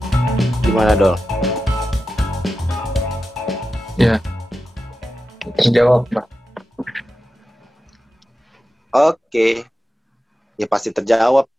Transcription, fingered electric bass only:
0.13 0.25 B2 medium
0.27 0.37 B1 medium
0.38 0.51 B2 loud
0.52 0.62 B1 medium
0.79 0.88 G1 medium
0.90 1.12 F#1 medium
1.30 1.40 A1 medium
1.67 1.89 A1 loud
2.19 2.41 F#1 loud
2.44 muted fingered electric bass stroke medium
2.59 2.69 E1 medium
2.84 2.94 G1 medium
2.96 3.18 F#1 medium
3.36 muted fingered electric bass stroke medium
3.48 muted fingered electric bass stroke soft
3.62 3.72 A1 loud
3.89 3.98 A1 medium
4.00 4.12 E2 loud
4.25 4.38 F#2 loud
4.51 4.63 F#1 loud
4.77 4.89 C2 medium
5.03 5.25 B1 loud
5.43 5.53 C#2 loud
5.80 6.02 C#2 loud
6.32 6.54 B1 medium
6.72 6.82 A1 medium
6.98 7.07 C2 medium
7.09 7.31 B1 medium
7.49 muted fingered electric bass stroke medium
7.87 8.09 C#2 loud
8.27 8.37 B2 medium
8.53 8.62 B2 loud
8.90 9.02 C#2 loud
9.05 9.14 C2 medium

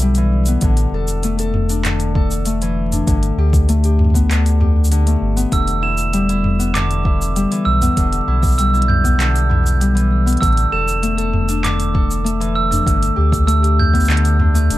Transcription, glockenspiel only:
5.53 5.82 E6 medium
5.83 6.12 E7 medium
6.74 7.03 D6 loud
7.65 7.95 E6 medium
8.58 8.87 E6 medium
8.88 9.18 G6 medium
10.41 10.70 E6 medium
10.72 11.01 E7 medium
11.64 11.93 D6 medium
12.55 12.85 E6 medium
13.47 13.77 E6 medium
13.79 14.08 G6 medium

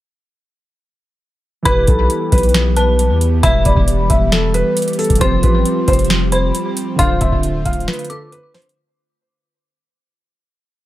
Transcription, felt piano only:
1.66 1.85 B4 loud
1.88 2.30 A4 medium
2.32 2.51 B4 medium
2.77 3.39 B4 medium
3.43 3.62 E5 loud
3.66 4.07 D5 medium
4.10 4.29 E5 medium
4.32 4.51 A4 medium
4.54 4.96 B4 medium
4.99 5.18 A4 medium
5.21 5.40 C5 loud
5.43 5.85 B4 medium
5.88 6.07 C5 medium
6.32 6.95 C5 medium
6.99 7.18 F5 loud
7.21 7.63 E5 medium
7.65 7.85 F5 medium
7.88 8.07 B4 medium
8.10 8.29 A4 medium
8.32 8.51 B4 medium
8.54 8.73 C5 medium

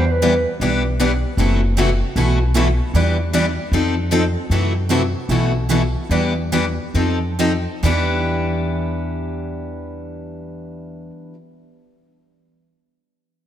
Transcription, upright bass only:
0.00 0.44 E2 medium
0.60 1.23 B1 medium
1.37 2.00 F#1 medium
2.16 2.79 B1 medium
2.94 3.57 E2 medium
3.72 4.35 F2 medium
4.50 5.13 F#2 medium
5.29 5.94 B1 medium
6.09 6.77 E2 medium
6.94 7.65 F2 medium
7.83 11.09 E2 medium

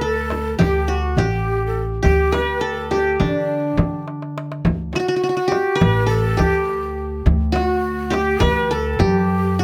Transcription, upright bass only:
0.00 0.55 D2 medium
0.60 1.14 D2 medium
1.17 2.00 A1 medium
2.05 3.16 D2 medium
3.21 3.74 D3 medium
3.78 4.61 D3 medium
4.65 4.91 D2 medium
5.81 6.35 A1 loud
6.39 7.22 D2 medium
7.26 8.38 D2 loud
8.42 8.96 D2 loud
9.00 9.64 F#2 medium

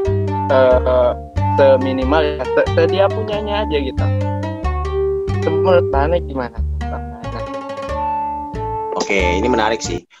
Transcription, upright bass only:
0.07 0.59 G2 loud
0.71 1.24 D2 medium
1.36 1.89 G2 loud
2.01 2.54 D2 medium
2.67 3.19 G2 loud
3.32 3.85 D2 medium
3.97 4.50 G2 medium
4.63 5.16 D2 medium
5.28 5.80 G2 loud
5.93 6.46 D2 medium
6.57 7.10 D2 medium
7.23 7.41 A1 medium
7.88 8.41 D2 medium
8.54 8.71 A1 medium
9.19 9.72 D2 medium
9.84 9.98 A1 medium

